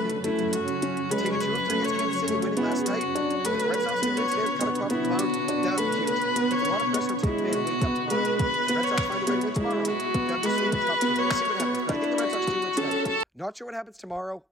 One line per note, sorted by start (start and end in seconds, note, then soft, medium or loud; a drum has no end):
0.00 2.57 F#3 medium
0.00 0.12 A3 medium
0.00 2.57 C#4 medium
0.00 7.24 F#4 medium
0.00 8.52 C#5 medium
0.09 closed hi-hat soft
0.23 0.58 A3 medium
0.23 0.55 E4 medium
0.23 closed hi-hat soft
0.39 closed hi-hat soft
0.53 1.12 F#4 medium
0.53 closed hi-hat medium
0.68 closed hi-hat soft
0.82 0.99 C#4 medium
0.82 closed hi-hat soft
0.97 closed hi-hat soft
1.11 1.45 G#3 medium
1.11 1.32 B4 medium
1.11 closed hi-hat medium
1.26 closed hi-hat soft
1.32 1.42 C#5 medium
1.40 1.87 B4 medium
1.40 closed hi-hat soft
1.55 closed hi-hat soft
1.70 2.03 A3 medium
1.70 closed hi-hat medium
1.84 2.29 C#5 loud
1.84 closed hi-hat soft
1.99 closed hi-hat soft
2.13 closed hi-hat soft
2.28 2.45 A3 medium
2.28 closed hi-hat medium
2.42 closed hi-hat soft
2.57 13.23 B3 medium
2.57 2.91 B3 medium
2.57 2.78 E4 medium
2.57 closed hi-hat soft
2.72 closed hi-hat soft
2.79 2.87 G#4 medium
2.86 9.06 D4 medium
2.86 3.47 F#4 medium
2.86 closed hi-hat medium
3.01 closed hi-hat soft
3.15 3.32 D4 medium
3.15 closed hi-hat soft
3.30 closed hi-hat soft
3.45 3.78 A3 medium
3.45 3.73 B4 medium
3.45 closed hi-hat medium
3.60 closed hi-hat soft
3.74 4.18 B4 medium
3.74 closed hi-hat soft
3.89 closed hi-hat soft
4.02 4.36 B3 medium
4.02 closed hi-hat medium
4.17 4.61 C#5 loud
4.17 closed hi-hat soft
4.32 closed hi-hat soft
4.46 closed hi-hat soft
4.61 4.78 B3 medium
4.61 closed hi-hat medium
4.75 closed hi-hat soft
4.90 5.24 B3 medium
4.90 5.21 E4 medium
4.90 closed hi-hat soft
5.05 closed hi-hat soft
5.19 5.79 F#4 medium
5.19 closed hi-hat medium
5.34 closed hi-hat soft
5.48 5.66 D4 medium
5.48 closed hi-hat soft
5.63 closed hi-hat soft
5.78 6.12 A3 medium
5.78 6.06 B4 medium
5.78 closed hi-hat medium
5.92 closed hi-hat soft
6.07 6.53 B4 loud
6.07 closed hi-hat soft
6.22 closed hi-hat soft
6.36 6.70 B3 medium
6.36 closed hi-hat medium
6.51 6.95 C#5 loud
6.51 closed hi-hat soft
6.65 closed hi-hat soft
6.80 closed hi-hat soft
6.94 7.11 B3 medium
6.94 closed hi-hat medium
7.09 closed hi-hat soft
7.23 7.57 G#3 medium
7.23 7.55 E4 medium
7.23 kick medium
7.23 closed hi-hat soft
7.38 closed hi-hat soft
7.44 11.90 G#4 medium
7.44 13.23 E5 medium
7.53 13.23 F#4 medium
7.53 8.10 F#4 medium
7.53 closed hi-hat medium
7.67 closed hi-hat soft
7.81 7.98 B3 medium
7.81 kick loud
7.81 closed hi-hat soft
7.96 closed hi-hat soft
8.10 8.44 G#3 medium
8.10 8.38 B4 medium
8.10 closed hi-hat medium
8.25 closed hi-hat soft
8.39 8.85 B4 loud
8.39 kick loud
8.39 closed hi-hat soft
8.54 closed hi-hat soft
8.68 9.03 B3 medium
8.68 closed hi-hat medium
8.83 9.27 C#5 loud
8.83 closed hi-hat soft
8.98 finger snap medium
8.98 kick loud
8.98 closed hi-hat soft
9.12 closed hi-hat soft
9.27 9.44 B3 medium
9.27 closed hi-hat medium
9.41 closed hi-hat soft
9.56 9.90 G#3 medium
9.56 9.90 E4 medium
9.56 kick medium
9.56 closed hi-hat soft
9.71 closed hi-hat soft
9.85 10.47 F#4 medium
9.85 closed hi-hat medium
10.00 closed hi-hat soft
10.14 10.31 B3 medium
10.14 kick medium
10.14 closed hi-hat soft
10.29 closed hi-hat soft
10.43 10.77 G#3 medium
10.43 10.73 B4 loud
10.43 closed hi-hat medium
10.58 closed hi-hat soft
10.72 11.20 B4 loud
10.72 kick medium
10.72 closed hi-hat soft
10.87 closed hi-hat soft
11.01 11.36 B3 medium
11.01 closed hi-hat medium
11.16 11.61 C#5 loud
11.16 closed hi-hat soft
11.30 finger snap medium
11.30 kick medium
11.30 closed hi-hat soft
11.45 closed hi-hat soft
11.60 11.77 B3 medium
11.60 closed hi-hat medium
11.75 closed hi-hat soft
11.89 13.23 F#3 medium
11.89 12.23 D4 medium
11.89 12.21 E4 medium
11.89 kick medium
11.89 closed hi-hat soft
11.97 13.23 D3 medium
12.04 closed hi-hat soft
12.18 12.79 F#4 loud
12.18 13.23 F#5 medium
12.18 closed hi-hat medium
12.33 closed hi-hat soft
12.47 12.64 F#4 medium
12.47 kick medium
12.47 closed hi-hat soft
12.56 13.23 A5 medium
12.62 closed hi-hat soft
12.77 13.11 C#4 medium
12.77 13.06 A4 loud
12.77 closed hi-hat medium
12.91 closed hi-hat soft
13.05 13.23 A4 loud
13.05 kick medium
13.05 closed hi-hat soft